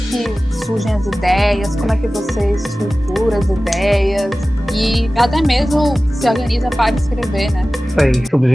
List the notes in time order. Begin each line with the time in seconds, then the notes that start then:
Already playing: A3 E4 B4
0.10 muted conga, shaker
0.25 A1 G3, cross-stick, high conga, low conga, shaker
0.36 C4, kick, shaker
0.51 E3
0.62 A2, cross-stick, muted conga, high conga, shaker
0.77 mid tom, high conga, shaker
0.87 C4, kick, muted conga, shaker
1.13 A1, cross-stick, mid tom, high conga, low conga, shaker
1.28 muted conga, shaker
1.38 C4, kick, high conga, shaker
1.53 A1 D4, mid tom, muted conga, high conga, low conga
1.64 E3, shaker
1.78 D4, muted conga, shaker
1.89 A1 C5, kick, shaker
2.04 C4
2.14 G4, muted conga, shaker
2.29 A1, cross-stick, high conga, low conga, shaker
2.40 kick, muted conga, shaker
2.54 E4
2.65 A2 E3, cross-stick, muted conga, high conga, shaker
2.80 D4, mid tom, high conga, shaker
2.91 kick, muted conga, low conga, shaker
3.16 A1 C4, cross-stick, mid tom, high conga, low conga, shaker
3.30 mid tom, muted conga, shaker
3.41 A3, kick, shaker
3.56 A1 A3, muted conga, high conga
3.66 E3, cross-stick, low conga, shaker
3.82 muted conga, shaker
3.92 C2 C3 G3 A3 D4, kick, shaker
4.18 muted conga, shaker
4.32 C2 G3, cross-stick, high conga, low conga, shaker
4.43 C4, kick, muted conga, shaker
4.57 E3
4.68 G1, cross-stick, muted conga, high conga, shaker
4.83 mid tom, high conga, shaker
4.94 C4, kick, muted conga, shaker
5.19 C2, cross-stick, mid tom, high conga, low conga, shaker
5.34 muted conga, shaker
5.45 C4, kick, high conga, shaker
5.59 C2 D4, mid tom, muted conga, high conga, low conga
5.70 E3, shaker
5.85 D4, muted conga, shaker
5.96 C2 A3, kick, shaker
6.10 C4
6.21 G4, muted conga, shaker
6.35 C2, cross-stick, high conga, low conga, shaker
6.46 kick, muted conga, shaker
6.61 E4
6.72 G1 E3, cross-stick, muted conga, high conga, shaker
6.87 D4, mid tom, high conga, shaker
6.97 kick, muted conga, low conga, shaker
7.22 C2 C4, cross-stick, mid tom, high conga, low conga, shaker
7.38 mid tom, muted conga, shaker
7.48 A3, kick, shaker
7.63 C2 A3, muted conga, high conga
7.73 E3, cross-stick, low conga, shaker
7.87 muted conga, shaker
7.99 F1 A3 C4 G4, kick, closed hi-hat, shaker
8.14 closed hi-hat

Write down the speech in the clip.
que surgem as ideias, como é que você estrutura as ideias, e até mesmo se organiza para escrever, né? Sei, sobre